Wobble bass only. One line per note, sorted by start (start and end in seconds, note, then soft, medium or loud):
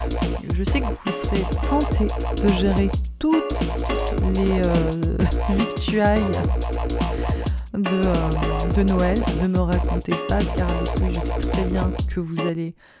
0.10 0.36 A#1 medium
0.67 0.77 A#1 loud
0.78 0.93 A#1 loud
1.24 1.61 A#1 loud
1.63 1.90 A#1 medium
1.91 2.34 A#1 medium
2.37 2.62 A#1 medium
2.65 2.91 A#1 medium
3.50 3.88 A#1 loud
3.90 4.16 G#1 loud
4.18 4.61 A#1 medium
4.63 4.89 A#1 loud
5.20 5.29 A#1 loud
5.31 5.58 A#1 medium
6.16 6.43 F2 medium
6.44 6.87 A#1 medium
6.90 7.15 A#1 loud
7.18 7.44 A#1 loud
8.03 8.41 A#1 loud
8.42 8.69 G#1 medium
8.70 9.13 A#1 medium
9.16 9.42 A#1 loud
9.72 9.82 A#1 loud
9.84 9.98 A#1 medium
10.29 10.67 A#1 loud
10.69 10.95 A#1 medium
10.97 11.40 A#1 medium
11.42 11.68 A#1 loud
11.70 11.96 A#1 loud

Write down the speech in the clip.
Je sais que vous serez tentés de gérer toutes les victuailles de, euh, de Noël. Ne me racontez pas de carabistouille, je sais très bien que vous allez